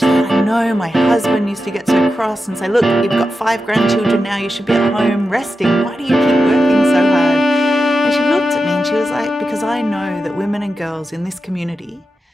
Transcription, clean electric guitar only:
0, 0, Header, 1, 2, 480
1, 0, Start_track
1, 0, Key_signature, -1, "minor"
1, 0, Tempo, 936622
1, 1213, Time_signature, 4, 2, 24, 8
1, 6242, End_track
2, 0, Start_track
2, 0, Title_t, "Clean electric guitar"
2, 0, Program_c, 0, 27
2, 10, Note_on_c, 0, 60, 92
2, 12, Note_on_c, 0, 65, 83
2, 13, Note_on_c, 0, 69, 96
2, 17, Note_on_c, 0, 74, 96
2, 95, Note_off_c, 0, 60, 0
2, 96, Note_off_c, 0, 65, 0
2, 96, Note_off_c, 0, 69, 0
2, 98, Note_off_c, 0, 74, 0
2, 152, Note_on_c, 0, 74, 70
2, 155, Note_on_c, 0, 69, 67
2, 159, Note_on_c, 0, 65, 64
2, 161, Note_on_c, 0, 60, 56
2, 197, Note_off_c, 0, 74, 0
2, 199, Note_off_c, 0, 69, 0
2, 201, Note_off_c, 0, 65, 0
2, 202, Note_off_c, 0, 60, 0
2, 485, Note_on_c, 0, 60, 81
2, 488, Note_on_c, 0, 65, 88
2, 491, Note_on_c, 0, 69, 79
2, 493, Note_on_c, 0, 74, 89
2, 572, Note_off_c, 0, 60, 0
2, 574, Note_off_c, 0, 65, 0
2, 576, Note_off_c, 0, 69, 0
2, 576, Note_off_c, 0, 74, 0
2, 636, Note_on_c, 0, 74, 67
2, 637, Note_on_c, 0, 69, 63
2, 639, Note_on_c, 0, 65, 54
2, 645, Note_on_c, 0, 60, 55
2, 679, Note_off_c, 0, 74, 0
2, 680, Note_off_c, 0, 69, 0
2, 681, Note_off_c, 0, 65, 0
2, 684, Note_off_c, 0, 60, 0
2, 963, Note_on_c, 0, 60, 71
2, 966, Note_on_c, 0, 65, 70
2, 969, Note_on_c, 0, 69, 78
2, 971, Note_on_c, 0, 74, 84
2, 1052, Note_off_c, 0, 60, 0
2, 1053, Note_off_c, 0, 65, 0
2, 1054, Note_off_c, 0, 69, 0
2, 1056, Note_off_c, 0, 74, 0
2, 1443, Note_on_c, 0, 58, 78
2, 1449, Note_on_c, 0, 65, 100
2, 1449, Note_on_c, 0, 67, 92
2, 1452, Note_on_c, 0, 74, 95
2, 1532, Note_off_c, 0, 58, 0
2, 1535, Note_off_c, 0, 65, 0
2, 1535, Note_off_c, 0, 67, 0
2, 1536, Note_off_c, 0, 74, 0
2, 1592, Note_on_c, 0, 74, 71
2, 1595, Note_on_c, 0, 67, 66
2, 1599, Note_on_c, 0, 58, 54
2, 1599, Note_on_c, 0, 65, 57
2, 1637, Note_off_c, 0, 74, 0
2, 1639, Note_off_c, 0, 67, 0
2, 1641, Note_off_c, 0, 58, 0
2, 1641, Note_off_c, 0, 65, 0
2, 1926, Note_on_c, 0, 58, 76
2, 1929, Note_on_c, 0, 65, 85
2, 1932, Note_on_c, 0, 67, 84
2, 1932, Note_on_c, 0, 74, 96
2, 2013, Note_off_c, 0, 58, 0
2, 2015, Note_off_c, 0, 65, 0
2, 2016, Note_off_c, 0, 67, 0
2, 2016, Note_off_c, 0, 74, 0
2, 2074, Note_on_c, 0, 74, 71
2, 2075, Note_on_c, 0, 67, 57
2, 2080, Note_on_c, 0, 58, 57
2, 2080, Note_on_c, 0, 65, 59
2, 2118, Note_off_c, 0, 74, 0
2, 2119, Note_off_c, 0, 67, 0
2, 2121, Note_off_c, 0, 65, 0
2, 2122, Note_off_c, 0, 58, 0
2, 2404, Note_on_c, 0, 58, 84
2, 2408, Note_on_c, 0, 65, 85
2, 2412, Note_on_c, 0, 67, 91
2, 2412, Note_on_c, 0, 74, 89
2, 2492, Note_off_c, 0, 58, 0
2, 2494, Note_off_c, 0, 65, 0
2, 2496, Note_off_c, 0, 67, 0
2, 2496, Note_off_c, 0, 74, 0
2, 2554, Note_on_c, 0, 74, 58
2, 2555, Note_on_c, 0, 67, 54
2, 2560, Note_on_c, 0, 65, 51
2, 2562, Note_on_c, 0, 58, 48
2, 2598, Note_off_c, 0, 74, 0
2, 2599, Note_off_c, 0, 67, 0
2, 2601, Note_off_c, 0, 65, 0
2, 2602, Note_off_c, 0, 58, 0
2, 2889, Note_on_c, 0, 58, 69
2, 2891, Note_on_c, 0, 65, 72
2, 2895, Note_on_c, 0, 67, 74
2, 2896, Note_on_c, 0, 74, 70
2, 2975, Note_off_c, 0, 58, 0
2, 2976, Note_off_c, 0, 65, 0
2, 2978, Note_off_c, 0, 67, 0
2, 2979, Note_off_c, 0, 74, 0
2, 3123, Note_on_c, 0, 60, 76
2, 3133, Note_on_c, 0, 65, 74
2, 3143, Note_on_c, 0, 69, 93
2, 3149, Note_on_c, 0, 74, 80
2, 5353, Note_off_c, 0, 60, 0
2, 5362, Note_off_c, 0, 65, 0
2, 5372, Note_off_c, 0, 69, 0
2, 5379, Note_off_c, 0, 74, 0
2, 6242, End_track
0, 0, End_of_file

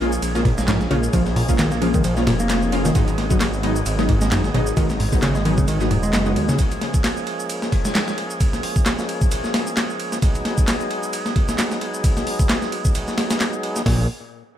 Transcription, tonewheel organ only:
0, 0, Header, 1, 2, 480
1, 0, Start_track
1, 0, Tempo, 454545
1, 1195, Time_signature, 4, 2, 24, 8
1, 15390, End_track
2, 0, Start_track
2, 0, Title_t, "Tonewheel organ"
2, 0, Program_c, 0, 16
2, 0, Note_on_c, 0, 53, 68
2, 0, Note_on_c, 0, 56, 62
2, 0, Note_on_c, 0, 58, 60
2, 0, Note_on_c, 0, 61, 64
2, 0, Note_on_c, 0, 68, 76
2, 3078, Note_off_c, 0, 53, 0
2, 3078, Note_off_c, 0, 56, 0
2, 3078, Note_off_c, 0, 58, 0
2, 3078, Note_off_c, 0, 61, 0
2, 3117, Note_on_c, 0, 56, 64
2, 3118, Note_on_c, 0, 54, 69
2, 3118, Note_on_c, 0, 59, 61
2, 3118, Note_on_c, 0, 63, 61
2, 6918, Note_off_c, 0, 54, 0
2, 6918, Note_off_c, 0, 59, 0
2, 6919, Note_off_c, 0, 63, 0
2, 6955, Note_on_c, 0, 53, 67
2, 6955, Note_on_c, 0, 61, 63
2, 6957, Note_on_c, 0, 58, 60
2, 10754, Note_off_c, 0, 56, 0
2, 10754, Note_off_c, 0, 68, 0
2, 10757, Note_off_c, 0, 53, 0
2, 10757, Note_off_c, 0, 61, 0
2, 10758, Note_off_c, 0, 58, 0
2, 10794, Note_on_c, 0, 68, 75
2, 10795, Note_on_c, 0, 54, 69
2, 10795, Note_on_c, 0, 63, 63
2, 10796, Note_on_c, 0, 56, 64
2, 10796, Note_on_c, 0, 59, 60
2, 14596, Note_off_c, 0, 68, 0
2, 14597, Note_off_c, 0, 54, 0
2, 14597, Note_off_c, 0, 59, 0
2, 14597, Note_off_c, 0, 63, 0
2, 14598, Note_off_c, 0, 56, 0
2, 14635, Note_on_c, 0, 53, 64
2, 14636, Note_on_c, 0, 56, 63
2, 14636, Note_on_c, 0, 68, 76
2, 14637, Note_on_c, 0, 58, 62
2, 14638, Note_on_c, 0, 61, 66
2, 14859, Note_off_c, 0, 53, 0
2, 14859, Note_off_c, 0, 56, 0
2, 14859, Note_off_c, 0, 68, 0
2, 14860, Note_off_c, 0, 58, 0
2, 14860, Note_off_c, 0, 61, 0
2, 15390, End_track
0, 0, End_of_file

